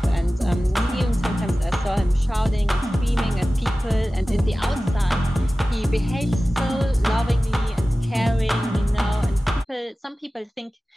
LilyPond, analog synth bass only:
\new Staff \with { instrumentName = "Analog synth bass" } { \clef bass \time 4/4 \key bes \mixolydian \tempo 4 = 124 bes,,8. bes,,8. bes,,16 r8 bes,,8. bes,16 r8. | f,,8. f,,8. f,,16 r8 f,,8. f,16 r8. | f,,8. f,,8. f,,16 r8 f,,8. f,16 r8. | bes,,8. bes,,8. bes,,16 r8 bes,,8. bes,16 r8. |
bes,,8. bes,,8. bes,,16 r8 bes,,8. aes,,16 r8. | }